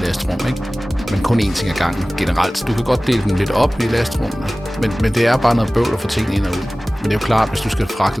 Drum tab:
CC |----------------|x---------------|----------------|----------------|
HH |x-x-xxxxxxxxx-x-|x-x-xxxxxxxxx-x-|x-x-xxxxxxxxx-x-|x-x-xxxxxxxxx-x-|
SD |---ooo-----ooo-o|----o-------o--o|---oo-------oo--|----o-------o--o|
BD |--o-------o--o--|o---------o-----|--o-------o-----|o---------o-----|

CC |----------------|----------------|
HH |x-x-xxxxxxxxx-x-|x-x-xxxxxxxxx-x-|
SD |---oo-------oo--|----o-------o--o|
BD |--o-------o-----|o---------o-----|